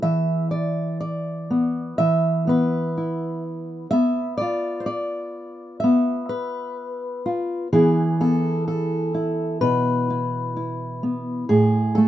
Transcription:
Already playing: B3 E4 G#4
0.02 E3 E5
0.51 D5
1.01 D5
1.51 B3
1.98 E3 E5
2.47 B3 B4
2.97 E4
3.91 B3 E5
4.38 F4 D5
4.80 C5
4.86 D5
5.80 B3 E5
6.29 B4
7.26 F4
7.73 E3 B3 E4 G#4
8.20 B3 A4
8.68 A4
9.14 E4
9.61 B2 B4
10.10 E4
10.57 E4
11.03 B3
11.49 A2 G#4
11.95 A3 A4

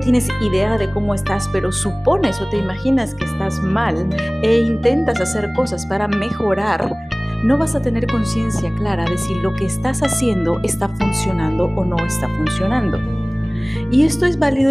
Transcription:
Already playing: G1 A4
0.30 C5
1.27 D5
2.24 A#4
3.21 D#2 D5
4.19 D#5
5.16 F5
6.13 D5
7.12 A1 D#5
8.09 C#5
9.07 C#5
10.05 E5
11.01 A1 A4
11.99 C5
12.47 D5

